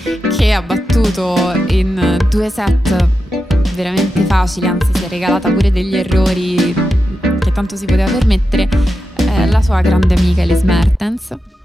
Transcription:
0.06 synth stab B3 E4
0.24 synth stab F#3 A3 B3 D4
0.39 kick
0.71 synth stab B3 D4
0.89 synth stab E3 G3 B3 D4, kick
1.04 snare
1.36 synth stab B3 E4, snare
1.54 synth stab E3 G3 B3 D4
1.70 kick
2.01 synth stab D2 F#3 A3 B3 D4
2.20 kick, cross-stick
2.67 synth stab B3 E4, kick
2.85 synth stab D2 F#3 A3 B3 D4, snare
3.00 kick
3.32 synth stab B3 D4
3.50 synth stab E3 G3 B3 D4, kick
3.65 snare
3.97 synth stab B3 D4, snare
4.15 synth stab E3 G3 B3 D4
4.30 kick
4.62 synth stab F#3 A3 B3 D4
4.81 kick, cross-stick
4.95 snare
5.28 synth stab B3 D4
5.46 synth stab F#3 A3 B3 D4
5.61 kick
5.93 synth stab B3 D4
6.11 synth stab E3 G3 B3 D4, kick
6.26 snare
6.58 synth stab B3 D4, snare
6.76 synth stab E3 G3 B3 D4
6.91 kick
7.23 synth stab D2 F#3 A3 B3 D4
7.42 kick, cross-stick
7.88 synth stab B3 D4, kick
8.07 synth stab D2 F#3 A3 B3 D4, snare
8.22 sub bass E1, kick
8.54 synth stab B3 D4
8.72 sub bass E1, synth stab E3 G3 B3 D4, kick
8.87 snare
9.19 sub bass B1, synth stab B3 D4, snare
9.37 synth stab E3 G3 B3 E4
9.52 sub bass D2, kick
9.84 synth stab F#3 A3 B3 D4
10.03 sub bass D2, kick, cross-stick
10.17 snare
10.49 sub bass B1, synth stab B3 E4
10.68 synth stab F#3 A3 B3 D4
10.82 sub bass E1, kick

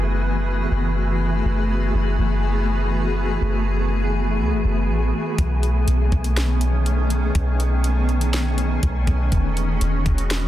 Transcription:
Already playing: 808-style bass F#1, ambient pad E3 A3 B3 F#4 G#4, synth texture A3 E4 B4 G#5
0.72 808-style bass F#1
1.45 808-style bass F#1
1.94 808-style bass F#1
2.19 808-style bass F#1
3.42 808-style bass F#1
4.40 808-style bass C#2
4.52 808-style bass F#1
4.65 808-style bass F#1
4.89 808-style bass A1
5.38 808-style bass B1, ambient pad D#3 C#4, synth texture D#4 C#5, kick, closed hi-hat
5.63 closed hi-hat
5.87 808-style bass B1, closed hi-hat
6.12 808-style bass B1, kick, closed hi-hat
6.24 closed hi-hat
6.37 snare, closed hi-hat
6.61 closed hi-hat
6.86 closed hi-hat
7.10 closed hi-hat
7.35 808-style bass B1, ambient pad C#4, kick, closed hi-hat
7.60 closed hi-hat
7.84 closed hi-hat
8.09 closed hi-hat
8.21 closed hi-hat
8.34 snare, closed hi-hat
8.58 closed hi-hat
8.83 808-style bass B1, kick, closed hi-hat
9.07 808-style bass B1, kick, closed hi-hat
9.32 808-style bass E1, ambient pad E3 G#3 B3 F#4, synth texture F#4 D#5 G#5, kick, closed hi-hat
9.57 closed hi-hat
9.81 808-style bass E1, closed hi-hat
10.06 808-style bass E1, kick, closed hi-hat
10.18 closed hi-hat
10.30 snare, closed hi-hat

